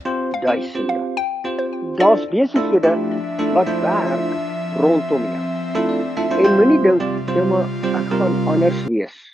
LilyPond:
<<
  \new Staff \with { instrumentName = "Synth pluck" } { \time 4/4 \key d \minor \tempo 4 = 108 r8 f''16 r8. f''8 g''16 r8 c''16 r8 d''16 r16 | r1 | r1 | r1 | }
  \new Staff \with { instrumentName = "Tine electric piano" } { \time 4/4 \key d \minor << { r1 | r1 | r2 r8 d''8 e''8 g''8 | r1 | } \\ { <c' f' g' c''>8 r16 <c' f' g' c''>16 r16 <c' f' g' c''>8. r8 <c' f' g' c''>4 <d' e' f' a'>8 | r8 <a d' e' f' a'>16 r16 <a d' e' f' g'>8 r8 <a d' e' f' a'>16 r16 <a d' e' f' c''>4~ <a d' e' f' c''>16 r16 | r2 r16 <a d' e' f' a'>8 r16 <a d' e' f' a'>16 <a d' e' f' c''>16 <g c' f' g' c''>8~ | <g c' f' g' c''>16 r16 <g c' f' g' d''>16 r16 <g c' f' g' c''>8 r8 <g c' f' g' c''>16 r16 <g c' f' g' bes'>4~ <g c' f' g' bes'>16 r16 | } >> }
  \new Staff \with { instrumentName = "Analog synth pad" } { \time 4/4 \key d \minor << { r1 | <f e''>1~ | <f e''>2.~ <f e''>8 <c f'>8~ | <c f'>1 | } \\ { r1 | d'1 | c'2.~ c'8 g8~ | g1 | } >> }
>>